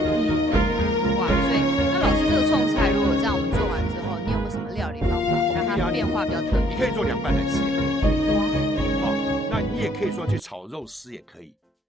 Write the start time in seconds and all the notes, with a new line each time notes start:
Already playing: F#3 A#3 D#4 D#5, impact
0.03 D#2 F4 G#4
0.29 D#2 F#4 A#4, taiko low-mid
0.53 C#2 F3 A#3 F4 A#4, taiko
0.78 C#2 D#4 G#4, taiko low-mid
1.03 C#2 F4 A#4
1.28 C#2 C#4 F4 A#4 C#5, taiko
1.53 C#2 D#4 G#4
1.78 C#2 F4 A#4, taiko low-mid
2.01 C#2 D#3 G#3 D#4 G#4 C#5 D#5, taiko
2.28 C#2 F#4 B4, taiko low-mid
2.53 C#2 G#4 C#5
2.77 C#2 C#4 G#4 C#5, taiko
3.03 C#2 F#4 B4
3.27 C#2 G#4 C#5, taiko low-mid
3.52 G#1 G#2 A#3 G#4 A#4 B4, taiko
3.77 G#1 G#2 F#4 A#4, taiko low-mid
4.02 G#1 G#2 G#4 B4
4.27 G#1 G#2 G#4 B4, taiko
4.52 G#1 G#2 F#4 A#4
4.77 G#1 G#2 G#4 B4, taiko low-mid
5.01 D#2 F#3 F4 F#4 A#4 F5, taiko
5.27 D#2 F#4 A#4
5.52 D#2 F#4 A#4
5.77 D#2 D#4 F#4 A#4 D#5, taiko
6.02 D#2 F#4 A#4
6.27 D#2 F#4 A#4
6.52 C#2 F3 A#3 F4 A#4, taiko
6.77 C#2 F4 A#4
7.02 C#2 F4 A#4
7.27 C#2 C#4 F4 A#4 C#5, taiko
7.52 C#2 F4 A#4
7.78 C#2 F4 A#4
8.01 C#2 D#3 G#3 D#4 G#4 C#5 D#5, taiko
8.27 C#2 G#4 C#5
8.52 C#2 G#4 C#5
8.77 C#2 C#4 G#4 C#5, taiko
9.02 C#2 G#4 C#5
9.28 C#2 G#4 C#5
9.52 G#1 G#2 B3 G#4 B4 D#5, taiko
9.78 G#1 G#2 G#4 D#5
10.02 G#1 G#2 G#4 D#5
10.26 G#1 G#2 G#4 D#5, taiko mid